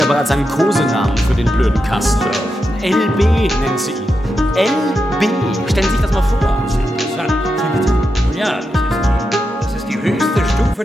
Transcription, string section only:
0, 0, Header, 1, 2, 480
1, 0, Start_track
1, 0, Tempo, 582524
1, 1446, Time_signature, 4, 2, 24, 8
1, 8850, End_track
2, 0, Start_track
2, 0, Title_t, "String section"
2, 0, Program_c, 0, 48
2, 0, Note_on_c, 0, 56, 73
2, 0, Note_on_c, 0, 58, 63
2, 0, Note_on_c, 0, 61, 81
2, 1427, Note_off_c, 0, 61, 0
2, 1448, Note_on_c, 0, 60, 77
2, 3332, Note_off_c, 0, 58, 0
2, 3334, Note_off_c, 0, 56, 0
2, 3348, Note_off_c, 0, 60, 0
2, 3367, Note_on_c, 0, 54, 72
2, 3367, Note_on_c, 0, 61, 60
2, 3368, Note_on_c, 0, 70, 73
2, 3369, Note_on_c, 0, 68, 65
2, 5267, Note_off_c, 0, 54, 0
2, 5267, Note_off_c, 0, 61, 0
2, 5268, Note_off_c, 0, 68, 0
2, 5268, Note_off_c, 0, 70, 0
2, 5285, Note_on_c, 0, 58, 64
2, 5285, Note_on_c, 0, 77, 62
2, 5286, Note_on_c, 0, 51, 72
2, 5286, Note_on_c, 0, 66, 78
2, 7186, Note_off_c, 0, 77, 0
2, 7187, Note_off_c, 0, 51, 0
2, 7187, Note_off_c, 0, 66, 0
2, 7203, Note_on_c, 0, 56, 68
2, 7203, Note_on_c, 0, 61, 76
2, 8850, Note_off_c, 0, 56, 0
2, 8850, Note_off_c, 0, 58, 0
2, 8850, Note_off_c, 0, 61, 0
2, 8850, End_track
0, 0, End_of_file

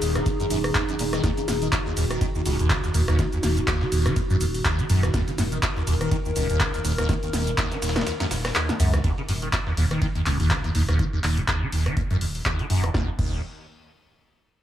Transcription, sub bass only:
0, 0, Header, 1, 2, 480
1, 0, Start_track
1, 0, Key_signature, -6, "minor"
1, 0, Tempo, 487805
1, 1216, Time_signature, 4, 2, 24, 8
1, 14387, End_track
2, 0, Start_track
2, 0, Title_t, "Sub bass"
2, 0, Program_c, 0, 38
2, 17, Note_on_c, 0, 27, 88
2, 222, Note_off_c, 0, 27, 0
2, 497, Note_on_c, 0, 27, 100
2, 702, Note_off_c, 0, 27, 0
2, 977, Note_on_c, 0, 27, 85
2, 1182, Note_off_c, 0, 27, 0
2, 1457, Note_on_c, 0, 27, 101
2, 1662, Note_off_c, 0, 27, 0
2, 1937, Note_on_c, 0, 27, 92
2, 2142, Note_off_c, 0, 27, 0
2, 2417, Note_on_c, 0, 27, 97
2, 2622, Note_off_c, 0, 27, 0
2, 2897, Note_on_c, 0, 27, 85
2, 3102, Note_off_c, 0, 27, 0
2, 3377, Note_on_c, 0, 27, 105
2, 3582, Note_off_c, 0, 27, 0
2, 3857, Note_on_c, 0, 27, 92
2, 4062, Note_off_c, 0, 27, 0
2, 4337, Note_on_c, 0, 27, 102
2, 4542, Note_off_c, 0, 27, 0
2, 4817, Note_on_c, 0, 27, 85
2, 5022, Note_off_c, 0, 27, 0
2, 5296, Note_on_c, 0, 27, 104
2, 5502, Note_off_c, 0, 27, 0
2, 5776, Note_on_c, 0, 27, 88
2, 5982, Note_off_c, 0, 27, 0
2, 6256, Note_on_c, 0, 27, 100
2, 6462, Note_off_c, 0, 27, 0
2, 6737, Note_on_c, 0, 27, 84
2, 6942, Note_off_c, 0, 27, 0
2, 7217, Note_on_c, 0, 27, 107
2, 7422, Note_off_c, 0, 27, 0
2, 7696, Note_on_c, 0, 27, 92
2, 7902, Note_off_c, 0, 27, 0
2, 8176, Note_on_c, 0, 27, 99
2, 8382, Note_off_c, 0, 27, 0
2, 8656, Note_on_c, 0, 37, 91
2, 8862, Note_off_c, 0, 37, 0
2, 9136, Note_on_c, 0, 27, 100
2, 9342, Note_off_c, 0, 27, 0
2, 9616, Note_on_c, 0, 27, 89
2, 9822, Note_off_c, 0, 27, 0
2, 10096, Note_on_c, 0, 27, 98
2, 10302, Note_off_c, 0, 27, 0
2, 10576, Note_on_c, 0, 27, 84
2, 10782, Note_off_c, 0, 27, 0
2, 11056, Note_on_c, 0, 27, 102
2, 11262, Note_off_c, 0, 27, 0
2, 11536, Note_on_c, 0, 27, 88
2, 11742, Note_off_c, 0, 27, 0
2, 12016, Note_on_c, 0, 27, 98
2, 12222, Note_off_c, 0, 27, 0
2, 12495, Note_on_c, 0, 27, 82
2, 12701, Note_off_c, 0, 27, 0
2, 12736, Note_on_c, 0, 27, 98
2, 12882, Note_off_c, 0, 27, 0
2, 12977, Note_on_c, 0, 27, 99
2, 13200, Note_off_c, 0, 27, 0
2, 14387, End_track
0, 0, End_of_file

